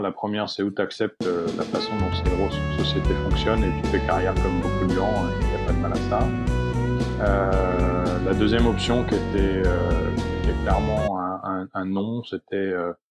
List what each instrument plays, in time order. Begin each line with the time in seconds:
1.21 snare
1.46 snare
1.60 snare
1.73 trumpet A4, snare
1.99 mid tom
2.12 mid tom
2.25 picked electric bass D2, steel-string acoustic guitar D3 F#3 A3 C#4 F#4, trumpet A4, kick, closed hi-hat
2.51 picked electric bass D2, clean electric guitar F#3, steel-string acoustic guitar A3 C#4 F#4, trumpet C#5, closed hi-hat
2.78 picked electric bass D2, steel-string acoustic guitar F#3 A3 C#4 F#4, snare, closed hi-hat
3.04 picked electric bass D2, clean electric guitar F#3, steel-string acoustic guitar A3 C#4 F#4, trumpet B4, kick, closed hi-hat
3.31 picked electric bass D2, steel-string acoustic guitar D3 F#3 A3 C#4 F#4, trumpet A4, kick, closed hi-hat
3.57 picked electric bass D2, steel-string acoustic guitar A3 F#4, clean electric guitar C#4, kick, closed hi-hat
3.83 picked electric bass C#2, steel-string acoustic guitar F#3 A3 C#4 F#4, clean electric guitar G3, trumpet A4, snare, closed hi-hat
3.97 clean electric guitar A3
4.10 picked electric bass F#1, clean electric guitar F#3, steel-string acoustic guitar A3 C#4 F#4, closed hi-hat
4.35 picked electric bass G1, clean electric guitar G2, steel-string acoustic guitar G3 B3 D4 F#4, trumpet A4, kick, closed hi-hat
4.62 picked electric bass G1, clean electric guitar F#3, steel-string acoustic guitar B3 D4 F#4, trumpet C#5, closed hi-hat
4.88 picked electric bass G1, steel-string acoustic guitar G3 B3 D4 F#4, trumpet B4, snare, closed hi-hat
5.15 picked electric bass G1, clean electric guitar F#3, steel-string acoustic guitar B3 D4 F#4, closed hi-hat
5.41 picked electric bass G1, steel-string acoustic guitar G3 B3 D4 F#4, trumpet A4, kick, closed hi-hat
5.67 picked electric bass G1, steel-string acoustic guitar B3 D4 F#4, trumpet G4, kick, closed hi-hat
5.94 picked electric bass F#1, steel-string acoustic guitar G3 B3 D4 F#4, trumpet F#4, snare, closed hi-hat
6.21 picked electric bass A1, clean electric guitar F#3, steel-string acoustic guitar B3 D4 F#4, kick, closed hi-hat
6.46 picked electric bass B1, steel-string acoustic guitar B2 F#3 A3 D4 F#4, trumpet B4, kick, closed hi-hat
6.72 picked electric bass B1, clean electric guitar F#3, steel-string acoustic guitar A3 D4 F#4, trumpet B4, closed hi-hat
6.99 picked electric bass B1, steel-string acoustic guitar F#3 A3 D4 F#4, snare, closed hi-hat
7.25 picked electric bass B1, clean electric guitar F#3, steel-string acoustic guitar A3 D4 F#4, kick, closed hi-hat
7.51 picked electric bass B1, steel-string acoustic guitar B2 F#3 A3 D4 F#4, trumpet A4, kick, closed hi-hat
7.78 picked electric bass B1, steel-string acoustic guitar A3 D4 F#4, kick, closed hi-hat
8.04 picked electric bass A1, steel-string acoustic guitar F#3 A3 D4 F#4, trumpet F#4, snare, closed hi-hat
8.31 picked electric bass E1, clean electric guitar F#3, steel-string acoustic guitar A3 D4 F#4, closed hi-hat
8.58 picked electric bass F#1, steel-string acoustic guitar F#2 C#3 E3 A#3 C#4 F#4, trumpet F#4, kick, closed hi-hat
8.84 picked electric bass F#1, steel-string acoustic guitar E3 A#3 C#4 F#4, closed hi-hat
9.11 picked electric bass F#1, steel-string acoustic guitar E3 A#3 C#4 F#4, trumpet A#4, snare, closed hi-hat
9.37 picked electric bass F#1, steel-string acoustic guitar E3 A#3 C#4 F#4, kick, closed hi-hat
9.57 trumpet B4
9.64 picked electric bass F#1, steel-string acoustic guitar F#2 C#3 E3 A#3 C#4 F#4, trumpet A#4, kick, closed hi-hat
9.90 picked electric bass F#1, steel-string acoustic guitar E3 A#3 C#4 F#4, kick, closed hi-hat
10.16 picked electric bass E1, steel-string acoustic guitar E3 A#3 C#4 F#4, trumpet A#4, snare, closed hi-hat
10.43 picked electric bass C#2, steel-string acoustic guitar E3 A#3 C#4 F#4, kick, open hi-hat
10.70 picked electric bass D2, steel-string acoustic guitar D3 F#3 A3 C#4 F#4, trumpet A4, kick, closed hi-hat
10.96 picked electric bass D2, clean electric guitar F#3, steel-string acoustic guitar A3 C#4 F#4, trumpet C#5, closed hi-hat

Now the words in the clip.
La première, c'est où tu acceptes la façon dont ces grosses sociétés fonctionnent et tu fais carrière comme beaucoup de gens et il n'y a pas de mal à ça. Mmh. Euh, la deuxième option qui était, qui était clairement un, un, un non, c'était